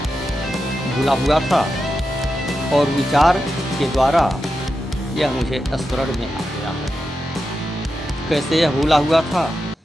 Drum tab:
HH |o---o---o---o---|o---o---o-------|o---o---o-------|o---o---o---o---|
SD |----o-------o---|----o-------oooo|---ooo---------o|----o-------o---|
BD |o-o-------o-----|o-o-------o-----|o-oo--o-o---o-o-|o-o-----o-------|

HH |o---o---o---o---|
SD |----o-----o-o---|
BD |o-o-----o-------|